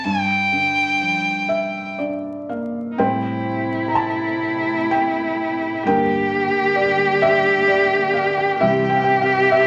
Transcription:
0.05 felt piano G2, fiddle G5
0.53 felt piano D3
1.01 felt piano F3
1.49 felt piano E5
1.99 felt piano D4 D5
2.49 felt piano A#3 F5
2.92 cello D#4
2.98 felt piano A2 G3 C4 C5 G5, string section C3 A3 G4, cello E4
3.88 felt piano A#5
3.95 felt piano A5
4.91 felt piano G5
5.84 felt piano G2 D3 A#3 A#4 G5, string section D3 A#3, cello G4
6.76 felt piano D5
7.22 felt piano E5
7.68 felt piano D5
8.14 felt piano F5
8.37 felt piano G5
8.59 felt piano C3 E3 G3 G4 E5, string section E3 C4, cello G4
8.89 felt piano G5
8.96 felt piano F5
9.04 felt piano G5
9.21 felt piano F5
9.51 felt piano E5

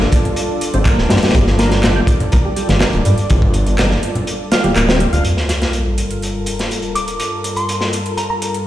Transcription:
Already playing: analog synth pad G3 D4 F4 A4 D5
0.00 snare, high conga
0.12 kick, closed hi-hat
0.25 closed hi-hat, low conga
0.36 closed hi-hat
0.61 closed hi-hat
0.74 detuned saw bass G1, tonewheel organ C4, closed hi-hat, high conga
0.85 tonewheel organ A#3, kick, clap, closed hi-hat
0.98 detuned saw bass D1, snare
1.10 detuned saw bass G2, tonewheel organ G4, snare, closed hi-hat
1.16 snare, closed hi-hat
1.23 tonewheel organ G3, snare, closed hi-hat
1.28 snare, closed hi-hat
1.34 detuned saw bass G1, tonewheel organ G3, kick, closed hi-hat, high conga
1.47 snare
1.59 tonewheel organ A#3, snare, closed hi-hat
1.71 snare, closed hi-hat
1.83 snare, clap, closed hi-hat, low conga
1.96 tonewheel organ G4, high conga
2.07 kick, closed hi-hat
2.20 closed hi-hat, low conga
2.32 tonewheel organ A#3, kick, closed hi-hat
2.45 tonewheel organ G3
2.56 tonewheel organ G3, closed hi-hat
2.69 detuned saw bass G1, tonewheel organ F3, snare, closed hi-hat, high conga
2.81 tonewheel organ A#3, snare, clap, closed hi-hat
2.93 detuned saw bass D1, closed hi-hat, low conga
3.05 detuned saw bass G2, closed hi-hat
3.18 closed hi-hat
3.30 detuned saw bass G1, kick, closed hi-hat, high conga
3.42 kick
3.54 closed hi-hat
3.67 closed hi-hat
3.78 tonewheel organ A#3, snare, clap, closed hi-hat, low conga
3.91 snare, high conga
4.03 closed hi-hat
4.15 closed hi-hat, low conga
4.27 closed hi-hat
4.52 tonewheel organ F4, snare, closed hi-hat
4.64 detuned saw bass D1, tonewheel organ G3, closed hi-hat, high conga
4.76 detuned saw bass D1, tonewheel organ A#3, clap, closed hi-hat
4.88 tonewheel organ C4, snare, closed hi-hat
5.00 tonewheel organ G3, closed hi-hat
5.13 detuned saw bass D2, tonewheel organ F4, closed hi-hat
5.24 analog synth pad G2 G3 F4 A4 A#4, closed hi-hat, sub drop
5.37 snare
5.49 snare, closed hi-hat
5.62 snare, closed hi-hat
5.73 closed hi-hat
5.98 closed hi-hat
6.11 closed hi-hat
6.22 closed hi-hat
6.46 closed hi-hat
6.59 snare, closed hi-hat
6.71 closed hi-hat
6.82 closed hi-hat
6.95 synth bell D6, closed hi-hat
7.08 closed hi-hat
7.20 closed hi-hat
7.44 closed hi-hat
7.56 synth bell C6, closed hi-hat
7.69 closed hi-hat
7.81 snare
7.93 closed hi-hat
8.06 closed hi-hat
8.17 synth bell A#5, closed hi-hat
8.30 synth bell A#5
8.42 closed hi-hat
8.54 closed hi-hat

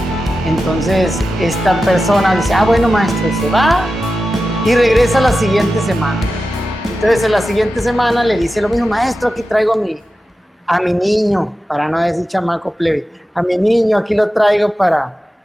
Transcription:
Already playing: picked electric bass E1, distorted electric guitar E2 B2 E3, lead electric guitar A4
0.11 clean electric guitar E3 G#3 B3 E4
0.26 picked electric bass E1, kick, closed hi-hat
0.58 picked electric bass E1, snare, closed hi-hat
0.73 muted clean electric guitar stroke
0.89 picked electric bass E1, closed hi-hat
1.05 clean electric guitar E3 G#3 B3 E4
1.19 picked electric bass A1, distorted electric guitar A2 E3 A3, kick, closed hi-hat
1.36 muted clean electric guitar stroke
1.52 picked electric bass A1, clean electric guitar A3 C#4 E4 A4, lead electric guitar G#4, closed hi-hat
1.67 lead electric guitar A4
1.82 picked electric bass A1, muted clean electric guitar stroke, snare, closed hi-hat
1.99 clean electric guitar A3 C#4 E4 A4
2.13 picked electric bass A1, distorted electric guitar A2 E3 A3, lead electric guitar B4, closed hi-hat
2.45 picked electric bass E1, lead electric guitar C#5, muted clean electric guitar stroke, kick, closed hi-hat
2.61 clean electric guitar A3 C#4 E4 A4
2.77 kick, closed hi-hat
2.95 lead electric guitar B4
3.08 picked electric bass A1, lead electric guitar B4, snare, closed hi-hat
3.24 muted clean electric guitar stroke
3.39 picked electric bass A1, lead electric guitar C#5, closed hi-hat
3.55 clean electric guitar A3 C#4 E4 A4
3.70 picked electric bass A1, distorted electric guitar A2 E3 A3, kick, closed hi-hat
3.87 muted clean electric guitar stroke
4.02 picked electric bass A1, clean electric guitar A3 C#4 E4 A4, closed hi-hat
4.34 picked electric bass A1, muted clean electric guitar stroke, snare, closed hi-hat
4.49 clean electric guitar A3 C#4 E4 A4
4.64 picked electric bass A1, distorted electric guitar A2 E3 A3, closed hi-hat
4.96 picked electric bass A1, muted clean electric guitar stroke, kick, closed hi-hat
5.12 clean electric guitar A3 C#4 E4 A4
5.28 picked electric bass A1, kick, closed hi-hat
5.60 picked electric bass A1, snare, closed hi-hat
5.75 muted clean electric guitar stroke
5.91 picked electric bass A1, closed hi-hat
6.06 clean electric guitar A3 C#4 E4 A4
6.21 picked electric bass B0, distorted electric guitar B1 F#2 B2, kick, crash
6.38 muted clean electric guitar stroke
6.53 clean electric guitar B2 F#3 A3 D#4, closed hi-hat
6.85 picked electric bass B0, muted clean electric guitar stroke, snare, closed hi-hat
7.00 clean electric guitar B2 F#3 A3 D#4
7.16 picked electric bass B1, distorted electric guitar B1 F#2 B2, snare, closed hi-hat
7.31 clean electric guitar B2 F#3 A3 D#4
7.47 picked electric bass B0, closed hi-hat
7.79 picked electric bass A1, kick, closed hi-hat
7.94 clean electric guitar B2 F#3 A3 D#4
8.10 picked electric bass B1, snare, closed hi-hat
8.26 muted clean electric guitar stroke
8.41 picked electric bass B0, muted clean electric guitar stroke, kick, closed hi-hat
8.73 picked electric bass B0, distorted electric guitar B1 F#2 B2, kick, closed hi-hat
8.88 muted clean electric guitar stroke
9.04 clean electric guitar B2 F#3 A3 D#4, closed hi-hat
9.36 picked electric bass B0, muted clean electric guitar stroke, snare, closed hi-hat
9.51 clean electric guitar B2 F#3 A3 D#4
9.67 picked electric bass B1, distorted electric guitar B1 F#2 B2, closed hi-hat
9.82 clean electric guitar B2 F#3 A3 D#4
9.98 picked electric bass B0, closed hi-hat
10.29 picked electric bass A1, kick, closed hi-hat
10.45 clean electric guitar B2 F#3 A3 D#4
10.61 picked electric bass B1, snare
10.77 muted clean electric guitar stroke
10.92 picked electric bass B0, muted clean electric guitar stroke, snare
11.08 floor tom

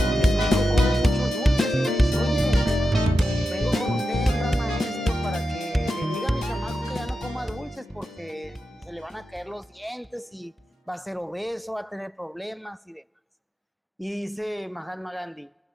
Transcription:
Already playing: fingered electric bass B1, tine electric piano G3 D4 F4 G4 B4, string section G3 C4 F4 B4
0.00 horn section B3 G4 B4, lead electric guitar D#5
0.11 tine electric piano D3 G3 F4 G4
0.24 fingered electric bass G#1, kick, closed hi-hat
0.39 horn section B3 F4 G4 B4, snare
0.50 fingered electric bass G1, tine electric piano G3 D#4 F4 B4, string section D#4 A#4 B4, snare, closed hi-hat
0.64 tine electric piano G3 D#4 F4 B4
0.78 fingered electric bass B1, horn section B3 D#4 F4 B4, lead electric guitar D#5, kick, closed hi-hat
0.93 snare
1.04 fingered electric bass C2, string section C3 A#3 D5, tine electric piano A#3 D#4 F4 D5, lead electric guitar D5, kick, closed hi-hat
1.31 closed hi-hat
1.46 fingered electric bass C2, kick
1.57 tine electric piano A#3 D#4 F4 D5, lead electric guitar C5, snare, closed hi-hat
1.73 fingered electric bass C3
1.84 tine electric piano A#3 D#4 F4 D5, lead electric guitar D5, closed hi-hat
2.00 fingered electric bass C2, kick
2.12 fingered electric bass D2, horn section A#3 F4 G4 A#4, closed hi-hat
2.26 tine electric piano A#3 D#4 F4 D5
2.38 fingered electric bass C2, closed hi-hat
2.53 horn section A#3 F4 G4 A#4, kick, snare
2.65 fingered electric bass F1, string section F3 A3, tine electric piano A3 D#4 G4 D5, snare
2.80 tine electric piano A3 D#4 G4 D5
2.92 fingered electric bass A1, horn section A3 D#4 A4, lead electric guitar D#5, mid tom
3.06 floor tom
3.18 fingered electric bass A#1, tine electric piano G#3 D4 G4 C5, string section G#3 A#3 D5, lead electric guitar D5, kick, crash
3.46 closed hi-hat
3.61 fingered electric bass A#1
3.71 tine electric piano G#3 D4 G4 C5, muted fingered electric bass stroke, snare, closed hi-hat
3.75 lead electric guitar G5
3.88 fingered electric bass A#2
3.98 tine electric piano G#3 D4 G4 C5, closed hi-hat
4.14 fingered electric bass A#1
4.26 fingered electric bass D2, horn section G#3 D4 F4 G#4, lead electric guitar F5, kick, closed hi-hat
4.39 tine electric piano G#3 D4 G4 D5
4.52 fingered electric bass C2, kick, closed hi-hat
4.68 horn section G#3 D4 F4 G#4
4.80 snare, closed hi-hat
4.93 tine electric piano G#3 D4 G4 A#4
5.06 fingered electric bass D#2, tine electric piano G3 D#4 F4 D5, horn section A#3 F4 G4 A#4, string section D#4 F4 G4, lead electric guitar G5, kick, closed hi-hat
5.22 snare
5.34 lead electric guitar F5, closed hi-hat
5.61 closed hi-hat
5.75 fingered electric bass D#2, kick
5.87 tine electric piano G3 D#4 F4 D5, lead electric guitar C6, muted fingered electric bass stroke, snare, closed hi-hat
6.02 fingered electric bass D#3
6.14 tine electric piano G3 D#4 F4 A#4, closed hi-hat
6.29 fingered electric bass A#2, kick
6.41 fingered electric bass A#1, horn section A#3 F4 G4 A#4, lead electric guitar A#5, closed hi-hat
6.55 tine electric piano G3 D#4 F4 D5
6.68 fingered electric bass D2, closed hi-hat
6.82 horn section A#3 F4 G4 A#4, snare
6.95 snare, closed hi-hat
7.08 tine electric piano G3 D#4 F4 F5, kick
7.21 fingered electric bass C2, horn section A#3 F4 G4 A#4, lead electric guitar F5, closed hi-hat
7.47 fingered electric bass G1, tine electric piano G3 D4 F4 B4, string section G3 F4 B4, kick, closed hi-hat
7.75 closed hi-hat
7.90 fingered electric bass G1
8.01 tine electric piano G3 D4 F4 B4, lead electric guitar D5, muted fingered electric bass stroke, snare, closed hi-hat
8.17 fingered electric bass G2
8.28 tine electric piano G3 D4 F4 B4, lead electric guitar G5, closed hi-hat
8.44 fingered electric bass G1
8.50 lead electric guitar F#5
8.55 fingered electric bass B1, horn section B3 F4 G4 B4, lead electric guitar G5, kick, closed hi-hat
8.69 tine electric piano G3 D4 F4 B4
8.82 fingered electric bass G#1, kick, closed hi-hat
8.97 horn section B3 F4 G4 B4, snare
9.08 fingered electric bass G1, tine electric piano G3 D#4 F4 B4, string section D#4 A#4, snare, closed hi-hat
9.24 tine electric piano G3 D#4 F4 C#5
9.36 fingered electric bass B1, horn section A#3 F4 G4 A#4, kick, closed hi-hat
9.62 fingered electric bass C2, string section C3 A#3 C4 D#4 F4, tine electric piano A#3 D#4 F4 D5, kick, closed hi-hat
9.90 closed hi-hat
10.04 fingered electric bass C2, kick
10.16 tine electric piano A#3 D#4 F4 D5, muted fingered electric bass stroke, snare, closed hi-hat
10.31 fingered electric bass C3
10.42 tine electric piano A#3 D#4 F4 D#5, closed hi-hat
10.58 fingered electric bass C2, kick
10.70 fingered electric bass C3, horn section A#3 F4 G4 A#4, snare
10.83 tine electric piano A#3 D#4 F4 D#5, snare
10.97 fingered electric bass C3, high tom
11.11 fingered electric bass C2, horn section A#3 F4 G4 A#4, high tom
11.23 fingered electric bass F1, tine electric piano A3 D#4 G4 D5, string section A3, mid tom
11.37 fingered electric bass F2, tine electric piano A3 D#4 G4 C5, mid tom
11.50 horn section A3 D#4 A4, floor tom
11.65 fingered electric bass E1, floor tom

